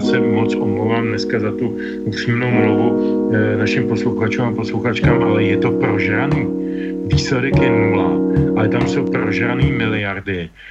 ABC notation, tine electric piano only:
X:1
M:6/8
L:1/8
Q:3/8=48
K:G#dor
V:1 name="Tine electric piano"
[G,B,DFA]6 | [G,B,DFA]6 | [F,CDEA]6 | [F,CDEA]6 |]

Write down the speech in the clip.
se moc omlouvám dneska za tu upřímnou mluvu eh, našim posluchačům a posluchačkám, ale je to prožraný. Výsledek je nula ale tam jsou prožraný miliardy.